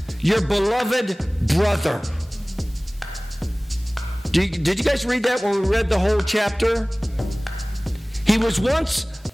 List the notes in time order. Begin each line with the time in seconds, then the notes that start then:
0.09 kick, cabasa
0.25 cabasa
0.36 kick, cabasa
0.53 cabasa
0.65 cabasa
0.80 finger snap
0.93 cabasa
1.09 cabasa
1.20 D#2, kick, cabasa
1.48 cabasa
1.64 cabasa
1.75 finger snap, cabasa
2.03 D#2, kick, cabasa
2.20 cabasa
2.31 D#1, cabasa
2.48 cabasa
2.59 kick, cabasa
2.75 cabasa
2.87 cabasa
3.02 finger snap
3.15 cabasa
3.31 cabasa
3.42 kick, cabasa
3.70 A#1, cabasa
3.86 cabasa
3.97 finger snap, cabasa
4.25 D#2, kick, cabasa
4.42 cabasa
4.53 kick, cabasa
4.69 cabasa
4.80 kick, cabasa
4.97 cabasa
5.09 cabasa
5.24 finger snap
5.37 cabasa
5.53 cabasa
5.64 C#2, kick, cabasa
5.92 cabasa
6.09 cabasa
6.20 finger snap, cabasa
6.47 C#2, kick, cabasa
6.64 cabasa
6.75 G#1, cabasa
6.92 cabasa
7.03 kick, cabasa
7.19 low conga, cabasa
7.31 cabasa
7.47 finger snap
7.59 cabasa
7.75 cabasa
7.86 kick, cabasa
8.14 G#1, cabasa
8.30 cabasa
8.42 finger snap, cabasa
8.57 low conga
8.70 C#2, kick, cabasa
8.86 cabasa
8.98 kick, cabasa
9.14 cabasa
9.25 kick, cabasa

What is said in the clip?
your beloved brother. Did you guys read that when we read the whole chapter? He was once